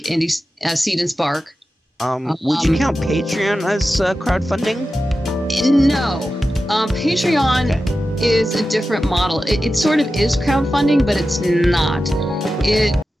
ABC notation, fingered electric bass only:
X:1
M:4/4
L:1/16
Q:"Swing 16ths" 1/4=92
K:Gmix
V:1 name="Fingered electric bass" clef=bass
z16 | D,,4 z6 F,,2 z2 C,,2 | D,,2 z D,,3 z C,, z4 z D,, ^F,,,2 | G,,,4 z6 B,,,2 z2 B,,,2 |
^C,,2 z C,,3 z B,,, ^F,,,4 z ^G,,, =C,,2 |]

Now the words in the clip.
Indie uh, Seed and Spark. Um, would you Um, count Patreon as uh, crowdfunding? No, um, Patreon Okay. is a different model. It, it sort of is crowdfunding, but it's not. Okay. It.